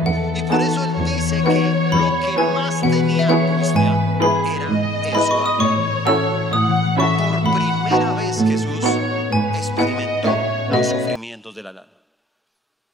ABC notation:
X:1
M:4/4
L:1/16
Q:1/4=129
K:E
V:1 name="Xylophone"
f4 a6 z2 f4 | b4 g4 f3 e f4 | g4 b6 z2 (3b2 c'2 d'2 | c'4 e'4 d'4 c'4 |
b4 a6 z2 f4 | g4 f4 e4 (3d2 c2 d2 |]
V:2 name="Violin section"
A8 c8- | c8 B4 c4 | B4 G4 d8 | c8 f4 e4 |
f4 F4 A4 c4 | B4 d4 c4 B4 |]
V:3 name="Violin section"
z4 [FB]4 z4 [FB]4 | z4 [GB]4 z4 [GB]4 | z4 [GB]4 z4 [GB]4 | z4 [FA]4 z4 [FA]4 |
z4 [FB]4 z4 [FB]4 | z4 [GB]4 [Fc]4 [FB]4 |]
V:4 name="Harp"
(3[E,B,B]2 B,2 D2 (3F2 B2 F2 (3E,2 B,2 D2 (3F2 B2 F2 | (3E,2 B,2 E2 (3G2 B2 G2 (3E,2 B,2 E2 (3G2 B2 G2 | (3G,,2 G,2 B,2 (3E2 G2 E2 (3G,,2 G,2 B,2 (3E2 G2 E2 | (3A,,2 E,2 A,2 (3E2 F2 E2 (3A,,2 E,2 A,2 (3E2 F2 E2 |
(3A,,2 A,2 B,2 (3D2 F2 D2 (3A,,2 A,2 B,2 (3D2 F2 D2 | (3G,,2 G,2 B,2 (3E2 B2 E2 (3A,,2 C2 [FA]2 (3B,,2 B,2 [FA]2 |]
V:5 name="Viola section"
z4 [B,D]4 z4 [B,D]4 | z4 [B,E]4 z4 [B,E]4 | z4 [G,E]4 z4 [G,E]4 | z4 [CE]4 z4 [CE]4 |
z4 [B,D]4 z4 [B,D]4 | z4 [B,E]4 [A,C]4 [A,F]4 |]
V:6 name="Cello section" clef=bass
E,,4 z4 E,,4 z4 | E,,4 z4 B,,4 z4 | G,,4 z4 G,,4 z4 | A,,4 z4 A,,4 z4 |
A,,4 z4 A,,4 z4 | G,,4 z4 A,,4 B,,4 |]